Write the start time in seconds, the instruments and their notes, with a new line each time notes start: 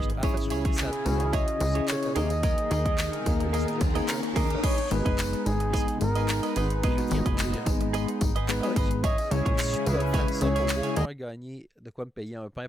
Already playing: analog synth bass G#1, analog synth pad G#3 B3 D#4, clean electric guitar G#4
0.10 muted clean electric guitar stroke, closed hi-hat
0.23 analog synth pad C#3 C#4 E4 G#4, tine electric piano C#4 E4 G#4, clean electric guitar E4 G#4 C#5, kick, closed hi-hat, tambourine, riser
0.37 muted clean electric guitar stroke, closed hi-hat
0.50 analog synth bass C#2, clean electric guitar E4 G#4 C#5, closed hi-hat, tambourine
0.65 clean electric guitar E4 G#4 C#5, kick, closed hi-hat
0.78 flugelhorn G#4, clap, closed hi-hat, tambourine
0.93 muted clean electric guitar stroke, closed hi-hat
1.06 analog synth bass C#2, tine electric piano C#4 E4 F#4, closed hi-hat, tambourine
1.20 muted clean electric guitar stroke, closed hi-hat
1.33 clean electric guitar E4 G#4 C#5, flugelhorn D#5, kick, closed hi-hat, tambourine
1.48 muted clean electric guitar stroke, closed hi-hat
1.60 analog synth bass C#2, muted clean electric guitar stroke, closed hi-hat, tambourine
1.75 tine electric piano C#4 E4 G#4, clean electric guitar E4 G#4 C#5, closed hi-hat
1.88 flugelhorn C#5, muted clean electric guitar stroke, clap, closed hi-hat, tambourine
2.02 muted clean electric guitar stroke, closed hi-hat, tambourine
2.15 analog synth bass D#2, analog synth pad D#3 D#4 A#4, tine electric piano A#3 D#4 G#4, clean electric guitar G#4 A#4 D#5, flugelhorn D#5, closed hi-hat, tambourine
2.30 muted clean electric guitar stroke, closed hi-hat, tambourine
2.43 clean electric guitar G#4 A#4 D#5, kick, closed hi-hat, tambourine
2.58 muted clean electric guitar stroke, closed hi-hat
2.71 analog synth bass D#2, clean electric guitar G#4 A#4 D#5, closed hi-hat, tambourine
2.85 clean electric guitar G#4 A#4 D#5, kick, closed hi-hat
2.98 muted clean electric guitar stroke, clap, closed hi-hat, tambourine
3.13 muted clean electric guitar stroke, closed hi-hat
3.26 analog synth bass D#2, tine electric piano A#3 D#4 G#4, kick, closed hi-hat, tambourine
3.40 muted clean electric guitar stroke, closed hi-hat
3.53 clean electric guitar G#4 A#4 D#5, closed hi-hat, tambourine
3.68 muted clean electric guitar stroke, closed hi-hat
3.81 analog synth bass D#2, muted clean electric guitar stroke, kick, closed hi-hat, tambourine
3.95 tine electric piano A#3 D#4 G#4, clean electric guitar G#4 A#4 D#5, closed hi-hat, tambourine
4.08 flugelhorn A#4, muted clean electric guitar stroke, clap, closed hi-hat, tambourine
4.23 muted clean electric guitar stroke, closed hi-hat
4.36 analog synth bass D#2, clean electric guitar G#4 A#4 D#5, flugelhorn A#4, kick, open hi-hat, tambourine
4.50 muted clean electric guitar stroke, closed hi-hat
4.63 analog synth pad G#3 B3 D#4, clean electric guitar G#4 B4 D#5, flugelhorn C#5, kick, closed hi-hat, crash, tambourine
4.78 muted clean electric guitar stroke, closed hi-hat
4.91 analog synth bass G#1, tine electric piano G#3 B3 D#4 G#4, flugelhorn B4, muted clean electric guitar stroke, closed hi-hat, tambourine
5.05 analog synth bass F#1, clean electric guitar G#4 B4 D#5, kick, closed hi-hat
5.18 muted clean electric guitar stroke, clap, closed hi-hat, tambourine
5.33 muted clean electric guitar stroke, closed hi-hat
5.46 analog synth bass G#1, flugelhorn G#4, closed hi-hat, tambourine
5.60 muted clean electric guitar stroke, closed hi-hat
5.73 tine electric piano G#3 B3 D#4 G#4, clean electric guitar G#4 B4 D#5, kick, closed hi-hat, tambourine
5.88 muted clean electric guitar stroke, closed hi-hat
6.01 analog synth bass G#1, flugelhorn A#4, muted clean electric guitar stroke, closed hi-hat, tambourine
6.15 clean electric guitar G#4 B4 D#5, closed hi-hat, tambourine
6.29 clap, closed hi-hat, tambourine
6.43 clean electric guitar G#4 B4 D#5, closed hi-hat, tambourine
6.56 analog synth bass G#1, clean electric guitar G#4 B4 D#5, flugelhorn B4, closed hi-hat, tambourine
6.70 closed hi-hat
6.83 tine electric piano G#3 B3 D#4 G#4, clean electric guitar G#4 B4 D#5, kick, closed hi-hat, tambourine
6.98 tine electric piano G#3 B3 D#4 F#4, muted clean electric guitar stroke, closed hi-hat, tambourine
7.11 analog synth bass G#1, muted clean electric guitar stroke, closed hi-hat, tambourine
7.26 analog synth bass F#1, clean electric guitar G#4 B4 D#5, kick, closed hi-hat
7.38 muted clean electric guitar stroke, clap, closed hi-hat, tambourine
7.53 muted clean electric guitar stroke, closed hi-hat
7.66 analog synth bass G#1, tine electric piano G#3 B3 D#4 G#4, kick, closed hi-hat, tambourine
7.81 muted clean electric guitar stroke, closed hi-hat
7.93 clean electric guitar G#4 B4 D#5, closed hi-hat, tambourine
8.08 muted clean electric guitar stroke, closed hi-hat
8.21 analog synth bass G#1, muted clean electric guitar stroke, kick, closed hi-hat, tambourine
8.36 clean electric guitar G#4 B4 D#5, closed hi-hat
8.48 tine electric piano G#3 B3 D#4 G#4, flugelhorn B4, muted clean electric guitar stroke, clap, closed hi-hat, tambourine
8.63 tine electric piano G#3 B3 D#4 G#4, clean electric guitar G#4 B4 D#5, closed hi-hat, tambourine
8.76 analog synth bass G#1, clean electric guitar G#4 B4 D#5, flugelhorn B4, kick, closed hi-hat, tambourine
8.91 muted clean electric guitar stroke, closed hi-hat
9.04 analog synth pad C#3 C#4 E4 G#4, clean electric guitar E4 G#4 C#5, flugelhorn D#5, kick, closed hi-hat, tambourine
9.18 muted clean electric guitar stroke, closed hi-hat, tambourine
9.31 analog synth bass C#2, tine electric piano G#3 C#4 E4 G#4, flugelhorn C#5, muted clean electric guitar stroke, closed hi-hat, tambourine
9.46 analog synth bass A#1, clean electric guitar E4 G#4 C#5, kick, closed hi-hat
9.59 muted clean electric guitar stroke, clap, closed hi-hat, tambourine
9.73 muted clean electric guitar stroke, closed hi-hat
9.86 analog synth bass C#2, flugelhorn B4, closed hi-hat, tambourine
10.00 muted clean electric guitar stroke, closed hi-hat
10.13 tine electric piano G#3 C#4 E4 G#4, clean electric guitar E4 G#4 C#5, kick, closed hi-hat, tambourine
10.28 muted clean electric guitar stroke, closed hi-hat
10.41 analog synth bass C#2, flugelhorn C#5, muted clean electric guitar stroke, closed hi-hat, tambourine
10.56 clean electric guitar E4 G#4 C#5, closed hi-hat, tambourine
10.69 clap, closed hi-hat, tambourine
10.83 clean electric guitar E4 G#4 C#5, closed hi-hat, tambourine
10.96 analog synth bass D#2, analog synth pad D#3 D#4 A#4, tine electric piano G#3 A#3 D#4 G#4, clean electric guitar G#4 A#4 D#5, flugelhorn D#5, closed hi-hat, tambourine